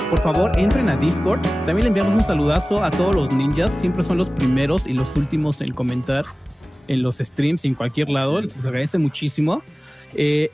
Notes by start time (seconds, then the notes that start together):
Already playing: F#3 G#3 B3 D#4 E4 F#4 G#4 B4 F#5 D#6 E6
0.16 G#4 D#5, kick
0.34 E2 C#5 F#5, closed hi-hat
0.54 B4 E5, kick
0.68 E2 F#3 C#4 D4 E4 G#4 C#6 D6, kick, closed hi-hat
1.08 closed hi-hat
1.44 G#3 D4 F#4 C#5, snare, closed hi-hat
1.80 D5, muted fingered electric bass stroke, kick, closed hi-hat
2.00 G#2 G#3 D4 F#4 C#5 E5, snare
2.18 C#2 F#5, kick, closed hi-hat
2.55 F#5, kick, closed hi-hat
2.77 D2
2.92 E2 F#3 G#3 C#4 D4 E4 F#4 G#4 C#5 G#5, snare, closed hi-hat
3.13 kick
3.29 B5, closed hi-hat
3.50 G#1
3.65 A1 E3 A3 B3 C#4 G#4, kick, closed hi-hat
4.05 closed hi-hat
4.40 B3 E4 G#4 C#5, snare, closed hi-hat
4.78 kick, closed hi-hat
4.97 C#2 B3 E4 G#4 C#5
5.16 B1, kick, closed hi-hat
5.52 closed hi-hat
5.74 E2
5.88 B3 E4 G#4 C#5, snare, closed hi-hat
6.09 C#2, kick
6.26 G1, closed hi-hat
6.46 kick
6.60 G#1 F#3 G#3 B3 D4 G#4, kick, closed hi-hat
7.01 closed hi-hat
7.35 G#3 D4 F#4 G#4 B4 D5, snare, closed hi-hat
7.74 E4 A#4, muted fingered electric bass stroke, kick, closed hi-hat
7.93 D2 G#3 D4 F#4 G#4 B4, snare
8.09 C#2 F3 A3 B3 C#4 G#4, kick, closed hi-hat
8.49 kick, closed hi-hat
8.68 D#2 B4 F5
8.84 F2 A3 C#4 F4 A4 B4 D#5
9.05 G#4 C#5
9.23 C2
9.40 F4 B4, snare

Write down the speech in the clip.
por favor entren a Discord. También le enviamos un saludazo a todos los ninjas. Siempre son los primeros y los últimos en comentar en los streams y en cualquier lado. Les agradece muchísimo. Eh,